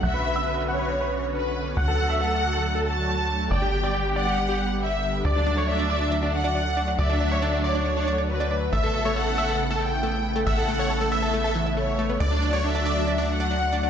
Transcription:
<<
  \new Staff \with { instrumentName = "Grand piano" } { \time 4/4 \key d \major \tempo 4 = 138 fis'''16 b''16 b''16 e'''16 b''16 b''16 fis'''16 b''16 r16 b''16 r4. | fis'''16 a''16 a''16 e'''16 a''16 a''16 fis'''16 a''16 r16 a''16 r4. | d'''16 g''16 g''16 d'''16 g''16 g''16 d'''16 g''16 r16 g''16 r4. | d'''16 d''16 d''16 cis'''16 d''16 d''16 d'''16 d''16 r16 d''16 r4. |
d'''16 d''16 d''16 cis'''16 d''16 r16 d'''16 d''16 r16 d''16 r4. | e'''16 a''16 a''16 cis'''16 a''16 a''16 e'''16 a''16 r16 a''16 r4. | e'''16 a''16 a''16 cis'''16 a''16 a''16 e'''16 a''16 r16 a''16 r4. | d'''16 d''16 d''16 cis'''16 d''16 d''16 d'''16 d''16 r16 d''16 r4. | }
  \new Staff \with { instrumentName = "Violin section" } { \time 4/4 \key d \major e''4. cis''4. b'4 | fis''4 fis''4. a''4. | g''4. fis''4. e''4 | d''4 e''4. fis''4. |
e''4. cis''4. b'4 | e''4 fis''4. g''4. | fis''4. e''4. cis''4 | d''4 e''4. fis''4. | }
  \new Staff \with { instrumentName = "Supersaw synth" } { \time 4/4 \key d \major fis''16 b'16 b'16 e''16 b'16 b'16 fis''16 b'16 r16 b'16 r4. | fis''16 a'16 a'16 e''16 a'16 a'16 fis''16 a'16 r16 a'16 r4. | d''16 g'16 g'16 d''16 g'16 g'16 d''16 g'16 r16 g'16 r4. | d''16 d'16 d'16 cis''16 d'16 d'16 d''16 d'16 r16 d'16 r4. |
d''16 d'16 d'16 cis''16 d'16 d'16 d''16 d'16 r16 d'16 r4. | e''16 a'16 a'16 cis''16 a'16 a'16 e''16 a'16 r16 a'16 r4. | e''16 a'16 a'16 cis''16 a'16 a'16 e''16 a'16 r16 a'16 r4. | d''16 d'16 d'16 cis''16 d'16 d'16 d''16 d'16 r16 d'16 r4. | }
  \new Staff \with { instrumentName = "Synth pluck" } { \time 4/4 \key d \major r1 | r1 | r1 | d'16 r16 d'16 d'16 r16 d'16 d'16 r16 d'16 d'16 r16 d'16 d'16 r16 d'16 d'16 |
r16 d'16 d'16 r16 d'16 d'16 r16 d'16 d'16 r16 d'16 d'16 r16 d'16 d'16 r16 | a16 a16 r16 a16 a16 r16 a16 a16 r16 a16 a16 r16 a16 a16 r16 a16 | a16 r16 a16 a16 r16 a16 a16 r16 a16 a16 e16 e'16 a16 r16 a16 b16 | d'16 r16 d'16 d'16 r16 d'16 d'16 r16 d'16 d'16 r16 d'16 d'16 r16 d'16 d'16 | }
  \new Staff \with { instrumentName = "Analog synth pad" } { \time 4/4 \key d \major <d b cis' fis'>8 <d b cis' fis'>8 <d b cis' fis'>16 <d b cis' fis'>16 <d b cis' fis'>16 <d b cis' fis'>8 r16 <d b cis' fis'>16 <d b cis' fis'>8 r16 <d b cis' fis'>8 | <d fis a fis'>8 <d fis a fis'>8 <d fis a fis'>16 <d fis a fis'>16 <d fis a fis'>16 <d fis a fis'>8 r16 <d fis a fis'>16 <d fis a fis'>8 r16 <d fis a fis'>8 | <d g b g'>8 <d g b g'>8 <d g b g'>16 <d g b g'>16 <d g b g'>16 <d g b g'>8 r16 <d g b g'>16 <d g b g'>8 r16 <d g b g'>8 | <d fis a fis'>8 <d fis a fis'>8 <d fis a fis'>16 <d fis a fis'>16 <d fis a fis'>16 <d fis a fis'>8 r16 <d fis a fis'>16 <d fis a fis'>8 r16 <d fis a fis'>8 |
<d fis a fis'>8 <d fis a fis'>8 <d fis a fis'>16 <d fis a fis'>16 <d fis a fis'>16 <d fis a fis'>8 r16 <d fis a fis'>16 <d fis a fis'>8 r16 <d fis a fis'>8 | <cis a b e'>8 <cis a b e'>8 <cis a b e'>16 <cis a b e'>16 <cis a b e'>16 <cis a b e'>8 r16 <cis a b e'>16 <cis a b e'>8 r16 <cis a b e'>8 | <cis a b e'>8 <cis a b e'>8 <cis a b e'>16 <cis a b e'>16 <cis a b e'>16 <cis a b e'>8 r16 <cis a b e'>16 <cis a b e'>8 r16 <cis a b e'>8 | <d fis a fis'>8 <d fis a fis'>8 <d fis a fis'>16 <d fis a fis'>16 <d fis a fis'>16 <d fis a fis'>8 r16 <d fis a fis'>16 <d fis a fis'>8 r16 <d fis a fis'>8 | }
  \new Staff \with { instrumentName = "Analog synth bass" } { \clef bass \time 4/4 \key d \major b,,1 | d,1 | g,,1 | d,1 |
d,1 | a,,1 | a,,1 | d,1 | }
>>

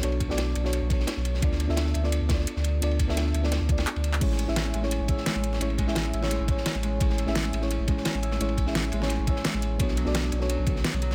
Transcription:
<<
  \new Staff \with { instrumentName = "FM electric piano" } { \time 4/4 \key a \major \tempo 4 = 172 <b d' fis' a' cis''>8. <b d' fis' a' d''>4 <b d' fis' a' cis''>8. <b d' fis' a' cis''>4. | <b d' f' a' d''>8. <b d' f' a' e''>4 <b d' f' a' d''>8. <b d' f' a' d''>4. | <b d' f' a' d''>8. <b d' f' a' e''>4 <b d' f' a' d''>8. <b d' f' a' d''>4. | <a cis' e' gis' cis''>8. <cis' e' gis' e''>4 <a cis' e' gis' cis''>8. <cis' e' gis' cis''>4. |
<a cis' e' gis' cis''>8. <cis' e' gis' e''>4 <a cis' e' gis' cis''>8. <cis' e' gis' cis''>4. | <a cis' e' gis' cis''>8. <a cis' e' gis' e''>4 <a cis' e' gis' cis''>8. <cis' e' gis' cis''>4. | <a cis' e' gis' cis''>8. <cis' e' gis' e''>4 <a cis' e' gis' cis''>8. <cis' e' gis' cis''>4. | <b d' fis' a' cis''>8. <b d' fis' a' d''>4 <b d' fis' a' cis''>8. <d b fis' a' cis''>4. | }
  \new Staff \with { instrumentName = "Harp" } { \clef bass \time 4/4 \key a \major r1 | r1 | r1 | gis8 r8 cis'8 gis8 r8 e'8 gis8 r8 |
cis'8 gis8 r8 e'8 gis8 r8 cis'8 gis8 | r8 e'8 gis8 r8 cis'8 gis8 r8 e'8 | gis8 r8 cis'8 gis8 r8 e'8 gis8 r8 | b8 fis8 r8 cis'8 fis8 r8 b8 fis8 | }
  \new Staff \with { instrumentName = "Sub bass" } { \clef bass \time 4/4 \key a \major b,,8. b,,8. b,,8. b,,8. r16 b,,8. | d,8. d,8. d,8. d,8. r16 d,8. | d,8. d,8. d,8. d,8. r16 d,8. | a,,8. a,,8. a,,8. a,,8. r16 a,,8. |
a,,8. a,,8. a,,8. a,,8. r16 a,,8. | a,,8. a,,8. a,,8. a,,8. r16 a,,8. | a,,8. a,,8. a,,8. a,,8. r16 a,,8. | b,,8. b,,8. b,,8. b,,8. r16 b,,8. | }
  \new DrumStaff \with { instrumentName = "Drums" } \drummode { \time 4/4 <hh cymr>16 cymr16 <hh bd cymr>16 sn16 <hh cymr sn>8 <hh cymr>16 sn16 <hh cymr>8 <hh bd cymr>16 sn16 <hh cymr sn>8 <hh cymr>16 sn16 | <hh bd cymr>16 sn16 <hh cymr>16 sn16 <hh cymr sn>16 sn16 <hh cymr>16 sn16 <hh cymr>8 <hh bd cymr sn>16 sn16 <hh cymr>16 sn16 <hh cymr>8 | <hh cymr>16 cymr16 <hh bd cymr>16 sn16 <hh cymr sn>8 <hh cymr>16 sn16 <hh cymr sn>8 <hh bd cymr>16 <cymr sn>16 <hc hh>16 cymr16 <hh cymr>16 hc16 | <cymc hh bd cymr>16 sn16 <hh cymr>16 sn16 <hh cymr sn>16 sn16 <hh cymr>16 sn16 <hh cymr>8 <hh bd cymr>16 sn16 <hh cymr sn>16 sn16 <hh cymr>16 sn16 |
<hh cymr>16 cymr16 <hh bd cymr>16 sn16 <hh cymr sn>16 sn16 <hh cymr>16 sn16 <hh cymr>8 <hh bd cymr>16 sn16 <hh cymr sn>16 sn16 <hh cymr>8 | <hh bd cymr>16 sn16 <hh cymr>16 sn16 <hh cymr sn>16 sn16 <hh cymr>16 sn16 <hh cymr>8 <hh bd cymr>16 sn16 <hh cymr sn>16 sn16 <hh cymr>16 sn16 | <hh cymr>16 cymr16 <hh bd cymr>16 sn16 <hh cymr sn>16 sn16 <hh cymr>16 sn16 <hh cymr>8 <hh bd cymr>16 sn16 <hh cymr sn>16 sn16 <hh cymr>8 | <hh bd cymr>16 sn16 <hh cymr>16 sn16 <hh cymr sn>16 sn16 <hh cymr>16 sn16 <hh cymr>8 <hh bd cymr>16 sn16 <hh cymr sn>16 sn16 <hh cymr>16 sn16 | }
>>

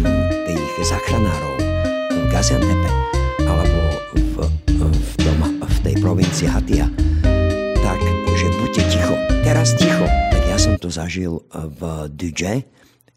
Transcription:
<<
  \new Staff \with { instrumentName = "Soprano saxophone" } { \time 7/4 \key f \dorian \tempo 4 = 117 ees''4 c''4 c''4 ees''4 d''4 c''8 bes'8 c''8 d''8~ | d''4 r1. | ees''4 c''4 c''4 ees''4 d''4 ees''8 f''8 d''8 ees''8 | }
  \new Staff \with { instrumentName = "Synth arpeggio sound" } { \time 7/4 \key f \dorian c'8 ees'8 f'8 aes'8 aes'4 ees'8 c'8 c'4 ees'4 f'8 ees'8 | f'4 ees'4 d'4 ees'8 d'4 ees'4 c'8 d'8 ees'8 | c'8 ees'8 f'8 aes'8 aes'4 ees'8 c'8 c'4 ees'4 f'8 ees'8 | }
  \new Staff \with { instrumentName = "Tine electric piano" } { \time 7/4 \key f \dorian r1. r4 | r1. r4 | <aes c' ees' g'>1.~ <aes c' ees' g'>4 | }
  \new Staff \with { instrumentName = "Fingered electric bass" } { \clef bass \time 7/4 \key f \dorian f,,8 r4 f,,16 r16 f,,8 r8 f,,8 r8. bes,,8. f,8 c,16 r16 c,16 r16 d,8 | ees,8 r4 ees,16 r16 ees,8 r8 ees,8 r8. g,8. ees8 bes,,16 r16 bes,,16 r16 ees,8 | f,8 r4 f,16 r16 f,8 r8 f,8 r8. bes,8. f8 c,16 r16 c,16 r16 f,8 | }
  \new DrumStaff \with { instrumentName = "Drums" } \drummode { \time 7/4 hh8 hh8 hh8 hh8 hh8 hh8 hh8 hh8 hh8 hh8 hh8 hh8 hh8 hh8 | <hh bd>8 hh8 <hh bd>8 hh8 <hh bd sn>8 <hh bd>8 <hh sn>8 hh8 <hh bd>8 hh8 <hh sn>8 <hh bd>8 <hh bd>8 <hh bd>8 | <hh bd>8 hh8 <hh bd>8 hh8 hh8 hh8 <hh sn>8 hh8 <hh bd>8 hh8 <hh sn>8 <hh bd>8 <hh bd>8 <hh bd>8 | }
>>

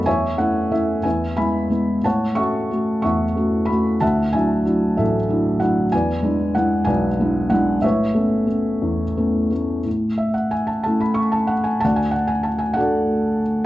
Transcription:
<<
  \new Staff \with { instrumentName = "Felt piano" } { \time 6/8 \key a \major \tempo 4. = 61 << { gis''8 fis''8 e''8 gis''8 b''4 | a''8 cis'''4 cis'''4 b''8 | a''8 gis''4 e''4 fis''8 | gis''4 fis''8 gis''4 fis''8 |
e''2~ e''8 r8 | r8 e''16 fis''16 gis''16 a''16 a''16 b''16 cis'''16 a''16 fis''16 gis''16 | a''16 gis''16 fis''16 gis''16 a''16 gis''16 fis''4 r8 | } \\ { <cis'' e''>4. <b' e''>8 <e'' gis''>4 | <cis'' fis''>8 <e'' fis''>4 <e'' fis''>4. | <e'' fis''>8 e''4 a'4. | <b' d''>4. <b' d''>4. |
<b' cis''>2~ <b' cis''>8 r8 | r2. | <d'' fis''>4. <a' d''>4. | } >> }
  \new Staff \with { instrumentName = "Felt piano" } { \time 6/8 \key a \major e,8 <a cis' e'>8 <a cis' e'>8 e,8 <gis b e'>8 <gis b e'>8 | a,8 <a cis' fis'>8 <a cis' fis'>8 e,8 <a cis' fis'>8 <a cis' fis'>8 | d,8 <fis d' e'>8 <fis d' e'>8 a,,8 <fis d' e'>8 <fis d' e'>8 | e,8 <gis d' e'>8 <gis d' e'>8 b,,8 <gis d' e'>8 <gis d' e'>8 |
a,8 <a b cis'>8 <a b cis'>8 e,8 <a b cis'>8 <a b cis'>8 | a,4. <a cis' e'>4. | d,4. <a d' fis'>4. | }
>>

